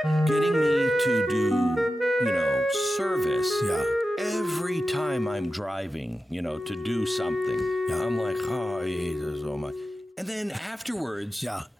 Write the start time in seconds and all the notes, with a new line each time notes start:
0.03 D#3
0.29 G#4
0.53 A#4
0.77 B4
1.27 F#4
1.51 B3
1.76 A#4
2.01 B4
2.26 C#5
2.74 G#4
3.00 F#4
3.50 G#4
3.77 A#4
4.04 G#4
4.18 F#4
4.32 F4
4.60 F#4
6.42 F#4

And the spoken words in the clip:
getting me to do you know service. Yeah. Every time I'm driving, you know, to do something, Yeah. I'm like, oh, Jesus, oh my. And then afterwards, Yeah.